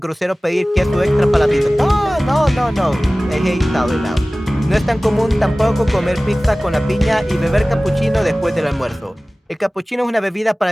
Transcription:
0.50 alto flute G#4
0.77 slap bass C#2, alto flute G#4, muted clean electric guitar stroke, kick, closed hi-hat
0.93 clean electric guitar E4 B4 D#5, closed hi-hat
1.05 slap bass C#2, clean electric guitar E4 B4 D#5, closed hi-hat
1.21 muted clean electric guitar stroke, closed hi-hat
1.33 muted clean electric guitar stroke, kick, snare
1.49 slap bass C#3, clean electric guitar E4 B4 D#5, closed hi-hat
1.61 muted clean electric guitar stroke, closed hi-hat
1.78 slap bass C#2, muted clean electric guitar stroke, closed hi-hat
1.90 alto flute E4, muted clean electric guitar stroke, kick, closed hi-hat
2.06 clean electric guitar E4 B4 D#5
2.18 slap bass C#2, clean electric guitar E4 B4 D#5, closed hi-hat
2.34 muted clean electric guitar stroke, closed hi-hat
2.47 slap bass C#3, muted clean electric guitar stroke, kick, snare
2.62 muted clean electric guitar stroke
2.76 slap bass C#2, closed hi-hat
2.91 slap bass A#1, muted clean electric guitar stroke, closed hi-hat
2.99 alto flute G#4
3.04 slap bass B1, alto flute F#4, muted clean electric guitar stroke, kick, closed hi-hat
3.19 clean electric guitar A3 D#4 G#4, closed hi-hat
3.32 slap bass B1, clean electric guitar A3 D#4 G#4, closed hi-hat
3.47 muted clean electric guitar stroke, closed hi-hat
3.60 slap bass D#2, muted clean electric guitar stroke, kick, snare
3.76 clean electric guitar A3 D#4 G#4
3.88 slap bass D#2, muted clean electric guitar stroke, closed hi-hat
4.04 muted clean electric guitar stroke, snare, closed hi-hat
4.17 muted clean electric guitar stroke, kick, closed hi-hat
4.33 clean electric guitar A3 D#4 G#4, closed hi-hat
4.45 slap bass C#2, clean electric guitar A3 D#4 G#4, closed hi-hat
4.62 muted clean electric guitar stroke, closed hi-hat
4.74 slap bass B1, muted clean electric guitar stroke, kick, snare
4.89 muted clean electric guitar stroke
5.03 slap bass C2, alto flute G#4, closed hi-hat
5.18 muted clean electric guitar stroke, closed hi-hat
5.31 slap bass C#2, alto flute G#4, muted clean electric guitar stroke, kick, closed hi-hat
5.47 clean electric guitar E4 B4 D#5
5.59 slap bass C#2, clean electric guitar E4 B4 D#5, alto flute B4, closed hi-hat
5.75 muted clean electric guitar stroke, closed hi-hat
5.88 slap bass B2, muted clean electric guitar stroke, kick, snare
6.03 clean electric guitar E4 B4 D#5
6.15 slap bass C#2, muted clean electric guitar stroke, closed hi-hat
6.31 muted clean electric guitar stroke, closed hi-hat
6.43 alto flute D#5, muted clean electric guitar stroke, kick, closed hi-hat
6.60 clean electric guitar E4 B4 D#5, closed hi-hat
6.72 slap bass C#2, clean electric guitar E4 B4 D#5, alto flute B4, closed hi-hat
6.88 muted clean electric guitar stroke, closed hi-hat
7.00 slap bass C#3, muted clean electric guitar stroke, kick, snare
7.16 muted clean electric guitar stroke, closed hi-hat
7.29 slap bass C#2, closed hi-hat
7.45 slap bass F1, muted clean electric guitar stroke, closed hi-hat
7.58 slap bass F#1, alto flute C#5, muted clean electric guitar stroke, kick, closed hi-hat
7.74 clean electric guitar A3 E4 G#4
7.86 slap bass F#1, clean electric guitar A3 E4 G#4, closed hi-hat
8.02 muted clean electric guitar stroke, closed hi-hat
8.14 slap bass A1, muted clean electric guitar stroke, kick, snare
8.30 clean electric guitar A3 E4 G#4
8.42 slap bass A1, muted clean electric guitar stroke, open hi-hat
8.59 muted clean electric guitar stroke, closed hi-hat
8.71 slap bass F#2, muted clean electric guitar stroke, kick, snare
8.87 slap bass E2, clean electric guitar A3 E4 G#4, snare
8.99 clean electric guitar A3 E4 G#4
9.15 slap bass C#2, muted clean electric guitar stroke, snare
9.28 muted clean electric guitar stroke, kick, snare
9.43 slap bass D#1, muted clean electric guitar stroke
9.56 slap bass E1, clean electric guitar A3 E4 G#4, snare
9.72 slap bass F1, muted clean electric guitar stroke, snare

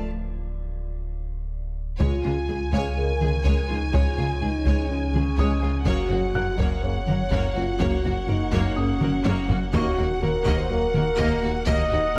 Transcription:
Already playing: sub bass D1, felt piano D5
1.99 double bass section C#2, cello section C#2, sub bass C#2, analog synth bass C#2, trombone section C#3 G#3, synth drone F3 C#4 G#4 C#5, viola section G#3, french horn section F4, violin section C#5 G#5, taiko
2.23 double bass section C#2, cello section C#2, analog synth bass C#3, viola section G#3, violin section F4
2.48 cello section C#2, double bass section C#2, analog synth bass C#2, viola section G#3, violin section G#4
2.72 double bass section C#2, analog synth bass C#2, cello section C#2, viola section G#3, french horn section G#4, violin section C#5, felt piano F5, taiko
2.97 analog synth bass C#2, trombone section C#3 G#3, french horn section A#4
3.21 double bass section C#2, cello section C#2, analog synth bass C#3, viola section G#3, violin section G#4, taiko mid
3.44 double bass section C#2, cello section C#2, analog synth bass C#2, viola section G#3, violin section C#5, taiko
3.68 double bass section C#2, cello section C#2, analog synth bass C#2, viola section G#3, french horn section D#4, violin section F4
3.93 double bass section C#2, cello section C#2, analog synth bass C#2, trombone section C#3 G#3, viola section G#3, french horn section F4, felt piano G#4 G#5, violin section C#5, taiko
4.17 double bass section C#2, cello section C#2, analog synth bass C#3, viola section G#3, violin section F4
4.41 cello section C#2, double bass section C#2, analog synth bass C#2, viola section G#3, french horn section D#4, violin section G#4
4.66 cello section C#2, double bass section C#2, analog synth bass C#2, viola section G#3, violin section C#5, taiko
4.89 analog synth bass C#2, trombone section C#3 G#3, french horn section C#4
5.14 double bass section C#2, cello section C#2, analog synth bass C#3, viola section G#3, violin section G#4, taiko mid
5.37 double bass section C#2, cello section C#2, analog synth bass C#2, viola section G#3, violin section C#5, felt piano D#5 D#6, taiko
5.62 double bass section C#2, cello section C#2, analog synth bass C#2, viola section G#3, violin section F4
5.86 double bass section F#1, sub bass F#1, cello section F#2, analog synth bass F#2, trombone section C#3 A#3, synth drone A#3 C#4 F#4 C#5, viola section A#3, french horn section F#4, violin section C#5 F#5, taiko
6.10 double bass section F#1, cello section F#2, analog synth bass F#3, viola section A#3, violin section F#4
6.34 double bass section F#1, cello section F#2, analog synth bass F#2, viola section A#3, violin section A#4, felt piano F#5 F#6
6.59 double bass section F#1, analog synth bass F#2, cello section F#2, viola section A#3, french horn section A#4, violin section C#5, taiko
6.83 analog synth bass F#2, trombone section C#3 A#3, french horn section C#5
7.07 double bass section F#1, cello section F#2, analog synth bass F#3, viola section A#3, violin section A#4, taiko mid
7.31 double bass section F#1, cello section F#2, analog synth bass F#2, viola section A#3, violin section C#5, taiko
7.55 double bass section F#1, cello section F#2, analog synth bass F#2, viola section A#3, french horn section F4, violin section F#4
7.79 double bass section F#1, cello section F#2, analog synth bass F#2, trombone section C#3 A#3, viola section A#3, french horn section F#4, violin section C#5, taiko
8.04 double bass section F#1, cello section F#2, analog synth bass F#3, viola section A#3, violin section F#4
8.28 double bass section F#1, cello section F#2, analog synth bass F#2, viola section A#3, french horn section D#4, violin section A#4
8.52 double bass section F#1, cello section F#2, analog synth bass F#2, viola section A#3, violin section C#5, taiko
8.76 analog synth bass F#2, trombone section C#3 A#3, french horn section C#4, felt piano D#6
9.01 double bass section F#1, cello section F#2, analog synth bass F#3, viola section A#3, violin section A#4, taiko mid
9.24 double bass section F#1, cello section F#2, analog synth bass F#2, viola section A#3, violin section C#5, taiko high
9.49 double bass section F#1, cello section F#2, analog synth bass F#2, viola section A#3, violin section F#4, taiko low
9.73 sub bass D#1, cello section D#2, double bass section D#2, analog synth bass D#2, trombone section F#3 A#3, synth drone A#3 D#4 F#4 A#4, viola section A#3, french horn section F#4, felt piano C#5 C#6, violin section D#5 F#5, taiko
9.97 double bass section D#2, cello section D#2, analog synth bass D#3, viola section A#3, violin section F#4
10.22 double bass section D#2, cello section D#2, analog synth bass D#2, viola section A#3, french horn section A#4, violin section A#4
10.46 cello section D#2, double bass section D#2, analog synth bass D#2, viola section A#3, violin section D#5, taiko
10.59 french horn section C5
10.70 analog synth bass D#2, trombone section F#3 A#3, french horn section A#4
10.94 cello section D#2, double bass section D#2, analog synth bass D#3, viola section A#3, violin section A#4, taiko mid
11.18 double bass section D#2, cello section D#2, analog synth bass D#2, viola section A#3, violin section D#5, taiko
11.43 cello section D#2, double bass section D#2, analog synth bass D#2, viola section A#3, violin section F#4
11.66 double bass section D#2, cello section D#2, analog synth bass D#2, trombone section F#3 A#3, viola section A#3, violin section D#5, french horn section D#5, taiko
11.90 cello section D#2, double bass section D#2, analog synth bass D#3, viola section A#3, violin section F#4
12.15 violin section A#4

